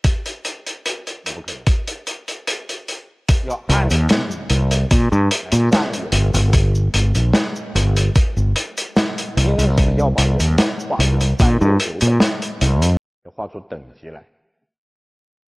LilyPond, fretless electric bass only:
\new Staff \with { instrumentName = "Fretless electric bass" } { \clef bass \time 4/4 \key c \minor \tempo 4 = 74 r1 | r8 c,16 ees,16 r8 c,8 bes,16 g,16 r16 bes,16 r8 g,,16 g,,16~ | g,,8 g,,16 bes,,16 r8 g,,8 r16 g,,16 r4 c,16 c,16~ | c,8 c,16 ees,16 r8 c,8 bes,16 g,16 r16 bes,16 r8 c,16 f,16 | }